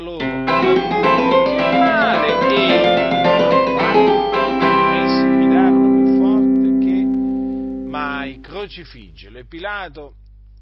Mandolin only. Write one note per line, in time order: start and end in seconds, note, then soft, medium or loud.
0.47 0.57 C4 loud
0.47 0.57 E4 medium
0.47 0.58 C5 loud
0.47 0.58 G5 loud
1.03 1.13 C4 medium
1.03 1.13 E4 medium
1.03 1.13 C5 medium
1.03 1.13 G5 loud
1.58 1.68 C4 loud
1.58 1.68 E4 loud
1.58 1.69 C5 loud
1.58 1.69 G5 loud
2.13 2.23 C4 loud
2.13 2.24 E4 medium
2.13 2.24 C5 medium
2.13 2.24 G5 medium
2.68 2.78 C4 loud
2.68 2.79 F4 loud
2.68 2.79 C5 loud
2.68 2.79 A5 loud
3.24 3.34 C4 medium
3.24 3.34 F4 medium
3.24 3.34 C5 medium
3.24 3.34 A5 loud
3.78 3.88 C4 medium
3.78 3.88 E4 medium
3.78 3.89 C5 medium
3.78 3.89 G5 loud
4.32 4.43 C4 medium
4.32 4.43 E4 medium
4.32 4.43 C5 medium
4.32 4.43 G5 loud
4.59 8.22 C4 medium
4.59 8.24 E4 medium
4.59 8.25 C5 loud
4.59 8.26 G5 loud